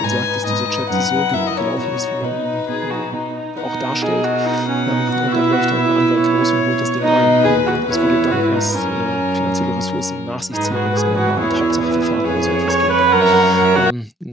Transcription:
X:1
M:4/4
L:1/16
Q:1/4=139
K:B
V:1 name="Violin"
g4 d4 f4 e d c2 | c4 B8- B2 z2 | B2 A6 B8- | B12 c4 |
B8 B8 | A12- A2 z2 | G B G B G B G B G B G B G B G B | B c B c B c B c f e f e f e f e |]
V:2 name="Violin"
B2 B2 B2 B2 B2 B2 A2 A2 | F2 F2 D4 G2 F2 D4 | f4 d4 f8 | e8 c8 |
d4 B4 c4 B4 | A12- A2 z2 | B8 c4 B4 | c8 c8 |]
V:3 name="Viola"
D2 D2 D2 D2 D2 D2 E2 E2 | D2 D2 D2 D2 D2 D2 D2 D2 | D4 G2 F2 D2 C2 D2 F2 | E2 F2 E8- E2 z2 |
D4 G2 F2 E4 F E D2 | C12 z4 | D2 F2 G2 F2 E4 E4 | G4 c2 B2 A4 A2 F2 |]
V:4 name="Cello" clef=bass
G,,4 G,,4 F,,4 F,,4 | B,,4 B,,4 B,,4 B,,4 | B,,16- | B,,16 |
B,,4 D,,4 E,,4 G,,4 | F,,12- F,,2 z2 | G,,8 E,,8 | ^E,,8 F,,8 |]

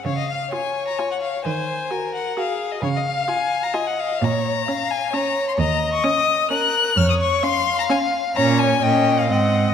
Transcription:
X:1
M:3/4
L:1/16
Q:1/4=130
K:Db
V:1 name="Violin"
d e f2 a3 b a g f2 | a6 g2 f3 e | d e f2 a3 b a g f2 | b6 a2 b3 c' |
b3 d' e'4 g'4 | f' e' d'2 c'3 b a2 z2 | b2 a2 =g3 f _g3 e |]
V:2 name="Violin"
f4 d8 | c4 B4 A4 | f8 e4 | d4 f4 d4 |
e8 B4 | d4 f8 | d4 e4 e4 |]
V:3 name="Viola"
z4 F4 F4 | z4 G4 G4 | z4 F4 F4 | z4 D4 D4 |
z4 D4 D4 | z4 D4 D4 | D4 D4 C4 |]
V:4 name="Cello" clef=bass
D,4 z8 | E,4 z8 | D,4 z8 | B,,4 z8 |
E,,4 z8 | F,,4 z8 | B,,4 B,,4 A,,4 |]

